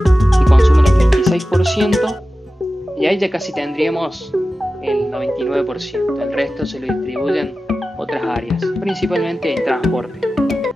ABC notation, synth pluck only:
X:1
M:4/4
L:1/16
Q:"Swing 16ths" 1/4=112
K:F#m
V:1 name="Synth pluck"
F z f2 A z c B F F z F e F A f | z3 F2 c F3 c f2 A E z2 | F z f2 G z c B F F z2 G C c B | z3 F2 c F3 c f2 A E z2 |
F z f2 A z c B F F z2 A C c B |]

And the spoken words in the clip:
que consumen el 26%. Y ahí ya casi tendríamos el 99%. El resto se lo distribuyen otras áreas, principalmente el transporte,